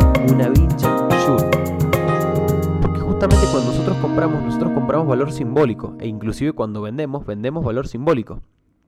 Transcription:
0.00 0.82 C3 loud
0.00 1.08 C3 medium
0.00 1.08 A#3 medium
0.00 0.83 C4 loud
0.00 1.08 D#4 medium
0.00 0.84 A#4 loud
0.00 1.12 D5 medium
0.00 0.85 D#5 loud
0.00 kick loud
0.00 shaker medium
0.15 cross-stick medium
0.15 high conga medium
0.15 shaker medium
0.28 high conga medium
0.28 shaker medium
0.42 shaker soft
0.55 kick medium
0.55 shaker medium
0.70 high conga medium
0.70 shaker medium
0.82 1.05 C3 medium
0.82 1.05 C4 medium
0.82 1.06 A#4 medium
0.82 1.06 D#5 loud
0.82 low conga medium
0.82 shaker medium
0.97 shaker soft
1.10 3.29 F2 medium
1.10 3.29 D#3 medium
1.10 1.77 F3 loud
1.10 1.77 C4 loud
1.10 3.29 G#4 medium
1.10 1.78 G#4 loud
1.10 1.78 D#5 loud
1.10 low conga medium
1.10 shaker medium
1.25 shaker soft
1.38 high conga medium
1.38 shaker medium
1.52 cross-stick medium
1.52 high conga medium
1.52 shaker medium
1.66 shaker medium
1.80 high conga medium
1.80 shaker medium
1.93 2.04 F3 medium
1.93 2.05 C4 medium
1.93 2.05 G#4 medium
1.93 2.06 D#5 medium
1.93 cross-stick medium
1.93 low conga medium
1.93 shaker loud
2.07 2.95 F3 medium
2.07 2.95 C4 medium
2.07 2.14 G4 medium
2.07 2.96 D#5 medium
2.07 high conga medium
2.15 2.99 G#4 medium
2.21 shaker medium
2.35 high conga medium
2.35 shaker soft
2.48 high conga medium
2.48 shaker medium
2.63 shaker soft
3.26 6.95 C3 medium
3.26 6.96 C4 medium
3.31 6.27 C3 medium
3.31 6.27 A#3 medium
3.31 6.27 D#4 medium
3.31 6.98 A#4 medium
3.31 kick loud
3.31 crash medium
3.31 high conga medium
3.36 7.00 D#5 medium

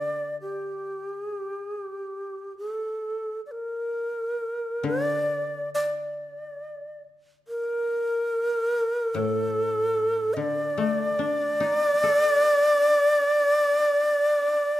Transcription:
0.00 2.13 D3 medium
0.00 0.37 D5 medium
0.42 1.18 G4 medium
1.18 1.39 G#4 medium
1.39 1.61 G4 medium
1.61 1.82 G#4 medium
1.82 2.56 G4 medium
2.58 3.41 A4 medium
3.46 3.53 D5 soft
3.52 4.85 A#4 medium
4.83 7.46 D3 medium
4.83 5.70 D5 medium
5.74 7.00 D5 medium
7.48 9.16 A#4 loud
9.15 10.38 A2 medium
9.15 10.35 A4 medium
10.34 12.87 D3 soft
10.34 14.80 D5 loud
10.34 10.38 D#5 medium
10.78 12.44 A3 soft
11.19 12.87 D4 soft
11.60 13.30 D#4 soft
12.03 13.73 A4 soft

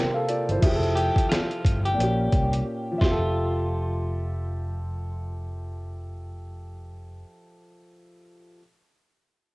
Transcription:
0.00 0.57 C3 medium
0.00 0.61 C3 medium
0.00 0.58 A#3 medium
0.00 0.59 C4 medium
0.00 0.29 F4 medium
0.00 0.60 F4 medium
0.00 0.59 A#4 medium
0.00 0.64 A#4 medium
0.00 0.13 G5 medium
0.14 0.28 A4 medium
0.14 0.27 F5 medium
0.29 0.48 F4 medium
0.29 0.48 D5 medium
0.29 closed hi-hat medium
0.49 0.60 G1 medium
0.49 0.83 E4 medium
0.49 0.82 C5 medium
0.49 closed hi-hat medium
0.59 1.09 F1 loud
0.59 1.94 F3 medium
0.59 1.96 E5 medium
0.59 kick loud
0.59 closed hi-hat loud
0.59 crash medium
0.66 1.98 G4 medium
0.66 0.73 G#4 medium
0.76 2.03 A4 medium
0.83 closed hi-hat soft
0.96 1.27 G4 medium
0.96 closed hi-hat medium
1.16 kick loud
1.16 closed hi-hat medium
1.29 1.81 F4 medium
1.29 snare loud
1.29 closed hi-hat medium
1.51 closed hi-hat soft
1.65 1.94 G1 medium
1.65 kick medium
1.65 closed hi-hat medium
1.85 2.63 G4 medium
1.85 closed hi-hat medium
1.94 2.96 A#2 medium
1.94 2.98 A#3 medium
1.99 2.28 A#1 loud
1.99 3.00 C#4 medium
1.99 closed hi-hat medium
2.03 3.01 G4 medium
2.32 2.62 C2 medium
2.32 kick medium
2.32 closed hi-hat medium
2.53 closed hi-hat medium
2.91 7.13 F3 medium
2.98 7.23 F1 medium
2.98 5.36 F4 medium
2.98 7.19 E5 medium
2.98 kick loud
2.98 snare medium
3.04 7.26 G4 medium
3.11 7.33 A4 medium

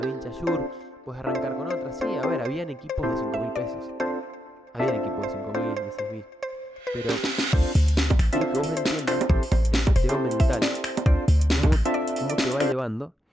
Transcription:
0.00 0.45 C4 medium
0.00 0.45 E4 medium
0.00 0.45 G4 medium
0.00 0.26 G4 medium
0.00 0.45 A4 medium
0.00 0.45 C5 medium
0.47 0.66 C4 medium
0.47 0.66 D4 medium
0.47 0.66 F4 medium
0.47 0.66 A4 medium
0.47 0.61 C5 loud
0.47 0.66 C5 medium
1.26 1.99 C4 medium
1.26 1.99 D4 medium
1.26 1.99 F4 medium
1.26 1.99 A4 medium
1.26 1.99 E5 medium
1.35 1.53 C5 medium
1.70 1.87 C5 medium
2.01 2.20 C4 medium
2.01 2.20 D4 medium
2.01 2.20 F4 medium
2.01 2.20 A4 medium
2.01 2.15 C5 medium
2.01 2.20 C5 medium
2.23 2.37 C4 medium
2.23 2.37 E4 medium
2.23 2.37 G4 medium
2.23 2.37 A4 medium
2.23 2.37 C5 medium
2.45 2.69 C5 medium
2.89 3.13 C5 medium
3.03 3.98 C4 medium
3.03 3.98 E4 medium
3.03 3.98 G4 medium
3.03 3.98 A4 medium
3.03 3.98 C5 medium
3.34 3.47 E5 medium
3.56 3.79 D5 medium
4.00 4.19 C4 medium
4.00 4.19 D4 medium
4.00 4.19 F4 medium
4.00 4.19 A4 medium
4.00 4.14 C5 medium
4.00 4.19 C5 medium
4.80 5.52 C4 medium
4.80 5.52 D4 medium
4.80 5.52 F4 medium
4.80 5.52 A4 medium
4.80 5.52 E5 medium
4.88 5.06 C5 medium
5.23 5.40 C5 medium
5.55 5.73 C4 medium
5.55 5.73 D4 medium
5.55 5.73 F4 medium
5.55 5.73 A4 medium
5.55 5.68 C5 medium
5.55 5.73 C5 medium
5.76 5.90 C5 medium
5.98 6.22 C5 medium
6.43 6.66 C5 medium
6.65 reverse cymbal medium
6.87 7.00 B4 medium
7.09 7.32 G4 medium
7.09 snare medium
7.24 snare medium
7.38 snare medium
7.53 7.63 D2 loud
7.53 7.72 C4 medium
7.53 7.72 D4 medium
7.53 7.72 F4 medium
7.53 7.72 A4 medium
7.53 7.72 C5 medium
7.53 7.67 C5 loud
7.53 kick loud
7.53 crash loud
7.75 8.16 D2 loud
7.75 open hi-hat loud
7.88 closed hi-hat medium
7.97 snare loud
8.10 kick loud
8.10 closed hi-hat soft
8.10 high bongo medium
8.19 8.30 A1 loud
8.19 finger snap medium
8.19 open hi-hat loud
8.33 9.05 C4 medium
8.33 9.05 D4 medium
8.33 9.05 F4 medium
8.33 9.05 A4 medium
8.33 9.05 E5 medium
8.33 closed hi-hat medium
8.41 8.60 C5 medium
8.55 closed hi-hat medium
8.63 open hi-hat loud
8.77 8.93 C5 medium
8.77 closed hi-hat medium
8.85 snare loud
8.99 closed hi-hat medium
9.08 9.26 C4 medium
9.08 9.26 D4 medium
9.08 9.26 F4 medium
9.08 9.26 A4 medium
9.08 9.21 C5 medium
9.08 9.26 C5 medium
9.08 finger snap medium
9.08 open hi-hat loud
9.21 closed hi-hat medium
9.21 high bongo medium
9.29 9.40 A1 loud
9.29 9.43 C4 medium
9.29 9.43 E4 medium
9.29 9.43 G4 medium
9.29 9.43 A4 medium
9.29 9.43 C5 medium
9.29 kick loud
9.43 open hi-hat medium
9.52 9.93 A1 loud
9.52 9.75 C5 loud
9.52 open hi-hat loud
9.52 high bongo medium
9.65 closed hi-hat medium
9.74 snare loud
9.87 kick loud
9.87 closed hi-hat soft
9.87 high bongo medium
9.96 10.06 E1 loud
9.96 10.19 C5 loud
9.96 open hi-hat loud
10.09 11.04 C4 medium
10.09 11.04 E4 medium
10.09 11.04 G4 medium
10.09 11.04 A4 medium
10.09 11.04 C5 medium
10.09 closed hi-hat medium
10.31 closed hi-hat medium
10.40 10.53 E5 medium
10.40 kick loud
10.40 open hi-hat loud
10.53 closed hi-hat medium
10.62 10.85 D5 medium
10.62 snare loud
10.75 closed hi-hat soft
10.84 finger snap medium
10.84 open hi-hat loud
10.97 closed hi-hat medium
10.97 high bongo medium
11.06 11.16 D2 loud
11.06 11.25 C4 medium
11.06 11.25 D4 medium
11.06 11.25 F4 medium
11.06 11.25 A4 medium
11.06 11.25 C5 medium
11.06 11.20 D5 loud
11.06 kick loud
11.28 11.69 D2 loud
11.28 open hi-hat loud
11.41 closed hi-hat medium
11.50 snare loud
11.63 kick loud
11.63 closed hi-hat soft
11.63 high bongo medium
11.72 11.82 A1 medium
11.72 finger snap medium
11.72 open hi-hat loud
11.85 12.58 C4 medium
11.85 12.58 D4 medium
11.85 12.58 F4 medium
11.85 12.58 A4 medium
11.85 12.58 E5 medium
11.85 closed hi-hat medium
11.94 12.12 D5 loud
12.08 closed hi-hat medium
12.16 open hi-hat loud
12.29 12.46 D5 loud
12.29 closed hi-hat medium
12.38 snare loud
12.52 closed hi-hat medium
12.60 12.72 C4 medium
12.60 12.72 D4 medium
12.60 12.72 F4 medium
12.60 12.72 A4 medium
12.60 12.72 C5 medium
12.60 12.72 D5 medium
12.60 finger snap medium
12.60 open hi-hat loud

